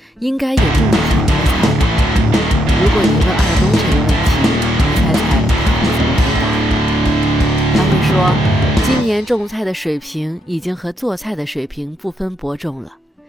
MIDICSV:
0, 0, Header, 1, 4, 480
1, 0, Start_track
1, 0, Tempo, 350263
1, 793, Time_signature, 4, 2, 24, 8
1, 14722, End_track
2, 0, Start_track
2, 0, Title_t, "Distorted electric guitar"
2, 0, Program_c, 0, 30
2, 797, Note_on_c, 0, 38, 101
2, 803, Note_on_c, 0, 45, 97
2, 817, Note_on_c, 0, 50, 102
2, 1022, Note_off_c, 0, 45, 0
2, 1025, Note_off_c, 0, 38, 0
2, 1038, Note_on_c, 0, 45, 63
2, 1039, Note_off_c, 0, 50, 0
2, 1041, Note_on_c, 0, 38, 54
2, 1230, Note_off_c, 0, 45, 0
2, 1231, Note_off_c, 0, 38, 0
2, 1274, Note_on_c, 0, 39, 99
2, 1283, Note_on_c, 0, 46, 99
2, 1287, Note_on_c, 0, 51, 112
2, 1501, Note_off_c, 0, 39, 0
2, 1506, Note_on_c, 0, 38, 64
2, 1514, Note_off_c, 0, 46, 0
2, 1516, Note_off_c, 0, 51, 0
2, 1521, Note_on_c, 0, 45, 73
2, 1705, Note_off_c, 0, 38, 0
2, 1713, Note_off_c, 0, 45, 0
2, 1757, Note_on_c, 0, 38, 94
2, 1768, Note_on_c, 0, 45, 105
2, 1779, Note_on_c, 0, 50, 93
2, 1989, Note_off_c, 0, 38, 0
2, 1995, Note_on_c, 0, 39, 84
2, 1997, Note_off_c, 0, 45, 0
2, 2003, Note_off_c, 0, 50, 0
2, 2016, Note_on_c, 0, 46, 96
2, 2020, Note_on_c, 0, 51, 99
2, 2232, Note_off_c, 0, 39, 0
2, 2241, Note_off_c, 0, 46, 0
2, 2244, Note_off_c, 0, 51, 0
2, 2245, Note_on_c, 0, 38, 59
2, 2247, Note_on_c, 0, 45, 66
2, 2437, Note_off_c, 0, 38, 0
2, 2438, Note_off_c, 0, 45, 0
2, 2468, Note_on_c, 0, 45, 91
2, 2477, Note_on_c, 0, 52, 99
2, 2492, Note_on_c, 0, 57, 107
2, 2709, Note_off_c, 0, 45, 0
2, 2714, Note_off_c, 0, 52, 0
2, 2715, Note_on_c, 0, 38, 103
2, 2722, Note_off_c, 0, 57, 0
2, 2728, Note_on_c, 0, 45, 112
2, 2737, Note_on_c, 0, 50, 114
2, 2950, Note_off_c, 0, 38, 0
2, 2952, Note_off_c, 0, 45, 0
2, 2965, Note_off_c, 0, 50, 0
2, 2966, Note_on_c, 0, 38, 61
2, 2968, Note_on_c, 0, 45, 69
2, 3159, Note_off_c, 0, 38, 0
2, 3160, Note_off_c, 0, 45, 0
2, 3198, Note_on_c, 0, 39, 106
2, 3206, Note_on_c, 0, 46, 103
2, 3218, Note_on_c, 0, 51, 112
2, 3431, Note_off_c, 0, 39, 0
2, 3436, Note_on_c, 0, 38, 65
2, 3439, Note_off_c, 0, 46, 0
2, 3445, Note_on_c, 0, 45, 70
2, 3446, Note_off_c, 0, 51, 0
2, 3635, Note_off_c, 0, 38, 0
2, 3640, Note_off_c, 0, 45, 0
2, 3681, Note_on_c, 0, 38, 94
2, 3704, Note_on_c, 0, 45, 101
2, 3707, Note_on_c, 0, 50, 98
2, 3905, Note_off_c, 0, 38, 0
2, 3910, Note_on_c, 0, 39, 92
2, 3913, Note_off_c, 0, 45, 0
2, 3919, Note_on_c, 0, 46, 94
2, 3924, Note_off_c, 0, 50, 0
2, 3930, Note_on_c, 0, 51, 101
2, 4154, Note_off_c, 0, 39, 0
2, 4158, Note_off_c, 0, 46, 0
2, 4164, Note_off_c, 0, 51, 0
2, 4164, Note_on_c, 0, 38, 68
2, 4169, Note_on_c, 0, 45, 70
2, 4360, Note_off_c, 0, 38, 0
2, 4363, Note_off_c, 0, 45, 0
2, 4416, Note_on_c, 0, 45, 88
2, 4426, Note_on_c, 0, 52, 101
2, 4434, Note_on_c, 0, 57, 106
2, 4639, Note_off_c, 0, 45, 0
2, 4650, Note_off_c, 0, 52, 0
2, 4650, Note_on_c, 0, 38, 111
2, 4655, Note_off_c, 0, 57, 0
2, 4655, Note_on_c, 0, 45, 114
2, 4661, Note_on_c, 0, 50, 106
2, 4885, Note_off_c, 0, 38, 0
2, 4887, Note_off_c, 0, 45, 0
2, 4890, Note_off_c, 0, 50, 0
2, 4901, Note_on_c, 0, 38, 62
2, 4913, Note_on_c, 0, 45, 70
2, 5089, Note_off_c, 0, 38, 0
2, 5095, Note_off_c, 0, 45, 0
2, 5137, Note_on_c, 0, 39, 100
2, 5140, Note_on_c, 0, 46, 101
2, 5145, Note_on_c, 0, 51, 111
2, 5368, Note_off_c, 0, 39, 0
2, 5370, Note_off_c, 0, 46, 0
2, 5373, Note_off_c, 0, 51, 0
2, 5381, Note_on_c, 0, 38, 61
2, 5390, Note_on_c, 0, 45, 69
2, 5570, Note_off_c, 0, 38, 0
2, 5574, Note_off_c, 0, 45, 0
2, 5612, Note_on_c, 0, 38, 98
2, 5616, Note_on_c, 0, 45, 102
2, 5634, Note_on_c, 0, 50, 115
2, 5837, Note_off_c, 0, 38, 0
2, 5842, Note_on_c, 0, 39, 100
2, 5846, Note_off_c, 0, 45, 0
2, 5852, Note_on_c, 0, 46, 101
2, 5857, Note_off_c, 0, 50, 0
2, 5870, Note_on_c, 0, 51, 90
2, 6068, Note_off_c, 0, 39, 0
2, 6073, Note_off_c, 0, 46, 0
2, 6079, Note_off_c, 0, 51, 0
2, 6084, Note_on_c, 0, 39, 89
2, 6090, Note_on_c, 0, 46, 102
2, 6095, Note_on_c, 0, 51, 100
2, 6561, Note_off_c, 0, 39, 0
2, 6564, Note_off_c, 0, 46, 0
2, 6567, Note_off_c, 0, 51, 0
2, 6568, Note_on_c, 0, 38, 92
2, 6576, Note_on_c, 0, 45, 113
2, 6583, Note_on_c, 0, 50, 124
2, 6803, Note_off_c, 0, 38, 0
2, 6807, Note_off_c, 0, 45, 0
2, 6810, Note_off_c, 0, 50, 0
2, 6834, Note_on_c, 0, 38, 53
2, 6842, Note_on_c, 0, 45, 72
2, 7015, Note_off_c, 0, 38, 0
2, 7019, Note_off_c, 0, 45, 0
2, 7059, Note_on_c, 0, 39, 93
2, 7072, Note_on_c, 0, 46, 104
2, 7077, Note_on_c, 0, 51, 89
2, 7288, Note_off_c, 0, 39, 0
2, 7294, Note_off_c, 0, 46, 0
2, 7296, Note_off_c, 0, 51, 0
2, 7309, Note_on_c, 0, 38, 68
2, 7315, Note_on_c, 0, 45, 68
2, 7491, Note_off_c, 0, 38, 0
2, 7495, Note_off_c, 0, 45, 0
2, 7535, Note_on_c, 0, 38, 93
2, 7544, Note_on_c, 0, 45, 88
2, 7554, Note_on_c, 0, 50, 102
2, 7762, Note_off_c, 0, 38, 0
2, 7768, Note_off_c, 0, 45, 0
2, 7768, Note_on_c, 0, 39, 97
2, 7773, Note_on_c, 0, 46, 92
2, 7774, Note_off_c, 0, 50, 0
2, 7792, Note_on_c, 0, 51, 102
2, 8001, Note_off_c, 0, 39, 0
2, 8003, Note_off_c, 0, 46, 0
2, 8013, Note_off_c, 0, 51, 0
2, 8026, Note_on_c, 0, 39, 89
2, 8037, Note_on_c, 0, 46, 87
2, 8039, Note_on_c, 0, 51, 93
2, 8464, Note_off_c, 0, 39, 0
2, 8470, Note_on_c, 0, 38, 104
2, 8494, Note_off_c, 0, 46, 0
2, 8495, Note_off_c, 0, 51, 0
2, 8499, Note_on_c, 0, 45, 110
2, 8525, Note_on_c, 0, 50, 101
2, 12007, Note_off_c, 0, 38, 0
2, 12012, Note_on_c, 0, 38, 99
2, 12030, Note_off_c, 0, 45, 0
2, 12035, Note_on_c, 0, 45, 120
2, 12058, Note_off_c, 0, 50, 0
2, 12063, Note_on_c, 0, 50, 99
2, 12233, Note_off_c, 0, 38, 0
2, 12245, Note_off_c, 0, 45, 0
2, 12259, Note_off_c, 0, 50, 0
2, 14722, End_track
3, 0, Start_track
3, 0, Title_t, "Picked electric bass"
3, 0, Program_c, 1, 34
3, 791, Note_on_c, 1, 26, 95
3, 1016, Note_off_c, 1, 26, 0
3, 1035, Note_on_c, 1, 26, 77
3, 1259, Note_off_c, 1, 26, 0
3, 1278, Note_on_c, 1, 27, 95
3, 1502, Note_off_c, 1, 27, 0
3, 1519, Note_on_c, 1, 26, 89
3, 1743, Note_off_c, 1, 26, 0
3, 1752, Note_on_c, 1, 26, 104
3, 1980, Note_off_c, 1, 26, 0
3, 2002, Note_on_c, 1, 27, 90
3, 2221, Note_off_c, 1, 27, 0
3, 2229, Note_on_c, 1, 26, 80
3, 2459, Note_off_c, 1, 26, 0
3, 2480, Note_on_c, 1, 33, 104
3, 2706, Note_off_c, 1, 33, 0
3, 2715, Note_on_c, 1, 26, 92
3, 2944, Note_off_c, 1, 26, 0
3, 2954, Note_on_c, 1, 26, 86
3, 3184, Note_off_c, 1, 26, 0
3, 3195, Note_on_c, 1, 27, 89
3, 3425, Note_off_c, 1, 27, 0
3, 3438, Note_on_c, 1, 26, 87
3, 3667, Note_off_c, 1, 26, 0
3, 3687, Note_on_c, 1, 26, 93
3, 3912, Note_off_c, 1, 26, 0
3, 3919, Note_on_c, 1, 27, 95
3, 4129, Note_off_c, 1, 27, 0
3, 4137, Note_on_c, 1, 26, 88
3, 4377, Note_off_c, 1, 26, 0
3, 4411, Note_on_c, 1, 33, 106
3, 4635, Note_off_c, 1, 33, 0
3, 4643, Note_on_c, 1, 26, 101
3, 4871, Note_off_c, 1, 26, 0
3, 4893, Note_on_c, 1, 26, 86
3, 5117, Note_off_c, 1, 26, 0
3, 5139, Note_on_c, 1, 27, 94
3, 5360, Note_off_c, 1, 27, 0
3, 5371, Note_on_c, 1, 26, 90
3, 5596, Note_off_c, 1, 26, 0
3, 5609, Note_on_c, 1, 26, 95
3, 5834, Note_off_c, 1, 26, 0
3, 5846, Note_on_c, 1, 27, 94
3, 6073, Note_off_c, 1, 27, 0
3, 6103, Note_on_c, 1, 27, 98
3, 6544, Note_off_c, 1, 27, 0
3, 6569, Note_on_c, 1, 26, 100
3, 6793, Note_off_c, 1, 26, 0
3, 6808, Note_on_c, 1, 26, 84
3, 7033, Note_off_c, 1, 26, 0
3, 7047, Note_on_c, 1, 27, 95
3, 7272, Note_off_c, 1, 27, 0
3, 7281, Note_on_c, 1, 26, 85
3, 7508, Note_off_c, 1, 26, 0
3, 7524, Note_on_c, 1, 26, 99
3, 7749, Note_off_c, 1, 26, 0
3, 7767, Note_on_c, 1, 27, 94
3, 7990, Note_off_c, 1, 27, 0
3, 7998, Note_on_c, 1, 27, 96
3, 8447, Note_off_c, 1, 27, 0
3, 8468, Note_on_c, 1, 26, 91
3, 11902, Note_off_c, 1, 26, 0
3, 12027, Note_on_c, 1, 26, 95
3, 12226, Note_off_c, 1, 26, 0
3, 14722, End_track
4, 0, Start_track
4, 0, Title_t, "Drums"
4, 787, Note_on_c, 9, 36, 111
4, 787, Note_on_c, 9, 51, 98
4, 924, Note_off_c, 9, 36, 0
4, 924, Note_off_c, 9, 51, 0
4, 1021, Note_on_c, 9, 51, 74
4, 1029, Note_on_c, 9, 36, 86
4, 1159, Note_off_c, 9, 51, 0
4, 1166, Note_off_c, 9, 36, 0
4, 1268, Note_on_c, 9, 51, 104
4, 1269, Note_on_c, 9, 38, 108
4, 1405, Note_off_c, 9, 51, 0
4, 1406, Note_off_c, 9, 38, 0
4, 1515, Note_on_c, 9, 36, 89
4, 1518, Note_on_c, 9, 51, 73
4, 1652, Note_off_c, 9, 36, 0
4, 1655, Note_off_c, 9, 51, 0
4, 1752, Note_on_c, 9, 51, 111
4, 1754, Note_on_c, 9, 36, 110
4, 1889, Note_off_c, 9, 51, 0
4, 1891, Note_off_c, 9, 36, 0
4, 1997, Note_on_c, 9, 36, 109
4, 2003, Note_on_c, 9, 51, 77
4, 2134, Note_off_c, 9, 36, 0
4, 2140, Note_off_c, 9, 51, 0
4, 2237, Note_on_c, 9, 51, 103
4, 2239, Note_on_c, 9, 38, 112
4, 2374, Note_off_c, 9, 51, 0
4, 2376, Note_off_c, 9, 38, 0
4, 2476, Note_on_c, 9, 36, 108
4, 2477, Note_on_c, 9, 51, 83
4, 2613, Note_off_c, 9, 36, 0
4, 2614, Note_off_c, 9, 51, 0
4, 2716, Note_on_c, 9, 36, 103
4, 2722, Note_on_c, 9, 51, 103
4, 2853, Note_off_c, 9, 36, 0
4, 2859, Note_off_c, 9, 51, 0
4, 2957, Note_on_c, 9, 36, 87
4, 2961, Note_on_c, 9, 51, 73
4, 3094, Note_off_c, 9, 36, 0
4, 3098, Note_off_c, 9, 51, 0
4, 3203, Note_on_c, 9, 51, 93
4, 3205, Note_on_c, 9, 38, 115
4, 3340, Note_off_c, 9, 51, 0
4, 3342, Note_off_c, 9, 38, 0
4, 3439, Note_on_c, 9, 51, 78
4, 3440, Note_on_c, 9, 36, 89
4, 3576, Note_off_c, 9, 51, 0
4, 3577, Note_off_c, 9, 36, 0
4, 3683, Note_on_c, 9, 36, 109
4, 3685, Note_on_c, 9, 51, 103
4, 3820, Note_off_c, 9, 36, 0
4, 3822, Note_off_c, 9, 51, 0
4, 3924, Note_on_c, 9, 51, 64
4, 3925, Note_on_c, 9, 36, 105
4, 4061, Note_off_c, 9, 51, 0
4, 4062, Note_off_c, 9, 36, 0
4, 4163, Note_on_c, 9, 51, 98
4, 4165, Note_on_c, 9, 38, 117
4, 4300, Note_off_c, 9, 51, 0
4, 4302, Note_off_c, 9, 38, 0
4, 4405, Note_on_c, 9, 36, 118
4, 4411, Note_on_c, 9, 51, 73
4, 4542, Note_off_c, 9, 36, 0
4, 4548, Note_off_c, 9, 51, 0
4, 4639, Note_on_c, 9, 49, 106
4, 4646, Note_on_c, 9, 36, 99
4, 4776, Note_off_c, 9, 49, 0
4, 4783, Note_off_c, 9, 36, 0
4, 4884, Note_on_c, 9, 36, 98
4, 4885, Note_on_c, 9, 51, 70
4, 5021, Note_off_c, 9, 36, 0
4, 5022, Note_off_c, 9, 51, 0
4, 5118, Note_on_c, 9, 51, 101
4, 5120, Note_on_c, 9, 38, 118
4, 5255, Note_off_c, 9, 51, 0
4, 5257, Note_off_c, 9, 38, 0
4, 5365, Note_on_c, 9, 51, 73
4, 5368, Note_on_c, 9, 36, 96
4, 5502, Note_off_c, 9, 51, 0
4, 5505, Note_off_c, 9, 36, 0
4, 5600, Note_on_c, 9, 51, 105
4, 5608, Note_on_c, 9, 36, 112
4, 5737, Note_off_c, 9, 51, 0
4, 5745, Note_off_c, 9, 36, 0
4, 5841, Note_on_c, 9, 51, 81
4, 5850, Note_on_c, 9, 36, 107
4, 5978, Note_off_c, 9, 51, 0
4, 5987, Note_off_c, 9, 36, 0
4, 6087, Note_on_c, 9, 51, 101
4, 6088, Note_on_c, 9, 38, 114
4, 6224, Note_off_c, 9, 51, 0
4, 6225, Note_off_c, 9, 38, 0
4, 6329, Note_on_c, 9, 51, 86
4, 6466, Note_off_c, 9, 51, 0
4, 6573, Note_on_c, 9, 36, 111
4, 6573, Note_on_c, 9, 51, 98
4, 6710, Note_off_c, 9, 36, 0
4, 6710, Note_off_c, 9, 51, 0
4, 6802, Note_on_c, 9, 51, 76
4, 6810, Note_on_c, 9, 36, 84
4, 6939, Note_off_c, 9, 51, 0
4, 6947, Note_off_c, 9, 36, 0
4, 7045, Note_on_c, 9, 51, 104
4, 7046, Note_on_c, 9, 38, 105
4, 7182, Note_off_c, 9, 51, 0
4, 7183, Note_off_c, 9, 38, 0
4, 7277, Note_on_c, 9, 51, 73
4, 7286, Note_on_c, 9, 36, 88
4, 7414, Note_off_c, 9, 51, 0
4, 7423, Note_off_c, 9, 36, 0
4, 7522, Note_on_c, 9, 51, 102
4, 7525, Note_on_c, 9, 36, 108
4, 7659, Note_off_c, 9, 51, 0
4, 7662, Note_off_c, 9, 36, 0
4, 7765, Note_on_c, 9, 36, 105
4, 7765, Note_on_c, 9, 51, 72
4, 7902, Note_off_c, 9, 36, 0
4, 7902, Note_off_c, 9, 51, 0
4, 7996, Note_on_c, 9, 38, 63
4, 8133, Note_off_c, 9, 38, 0
4, 8222, Note_on_c, 9, 43, 96
4, 8359, Note_off_c, 9, 43, 0
4, 8467, Note_on_c, 9, 49, 91
4, 8474, Note_on_c, 9, 36, 111
4, 8604, Note_off_c, 9, 49, 0
4, 8611, Note_off_c, 9, 36, 0
4, 8706, Note_on_c, 9, 49, 41
4, 8711, Note_on_c, 9, 36, 66
4, 8843, Note_off_c, 9, 49, 0
4, 8848, Note_off_c, 9, 36, 0
4, 8949, Note_on_c, 9, 57, 49
4, 9086, Note_off_c, 9, 57, 0
4, 9191, Note_on_c, 9, 36, 64
4, 9194, Note_on_c, 9, 49, 46
4, 9328, Note_off_c, 9, 36, 0
4, 9331, Note_off_c, 9, 49, 0
4, 9428, Note_on_c, 9, 57, 52
4, 9565, Note_off_c, 9, 57, 0
4, 9667, Note_on_c, 9, 49, 48
4, 9668, Note_on_c, 9, 36, 64
4, 9804, Note_off_c, 9, 49, 0
4, 9805, Note_off_c, 9, 36, 0
4, 9903, Note_on_c, 9, 57, 55
4, 10040, Note_off_c, 9, 57, 0
4, 10145, Note_on_c, 9, 36, 74
4, 10146, Note_on_c, 9, 49, 56
4, 10282, Note_off_c, 9, 36, 0
4, 10283, Note_off_c, 9, 49, 0
4, 10389, Note_on_c, 9, 57, 56
4, 10526, Note_off_c, 9, 57, 0
4, 10619, Note_on_c, 9, 38, 91
4, 10756, Note_off_c, 9, 38, 0
4, 10850, Note_on_c, 9, 48, 102
4, 10987, Note_off_c, 9, 48, 0
4, 11096, Note_on_c, 9, 48, 96
4, 11233, Note_off_c, 9, 48, 0
4, 11343, Note_on_c, 9, 47, 103
4, 11480, Note_off_c, 9, 47, 0
4, 11584, Note_on_c, 9, 45, 103
4, 11721, Note_off_c, 9, 45, 0
4, 11817, Note_on_c, 9, 43, 103
4, 11954, Note_off_c, 9, 43, 0
4, 12015, Note_on_c, 9, 49, 98
4, 12016, Note_on_c, 9, 38, 94
4, 12017, Note_on_c, 9, 36, 118
4, 12152, Note_off_c, 9, 49, 0
4, 12153, Note_off_c, 9, 38, 0
4, 12154, Note_off_c, 9, 36, 0
4, 14722, End_track
0, 0, End_of_file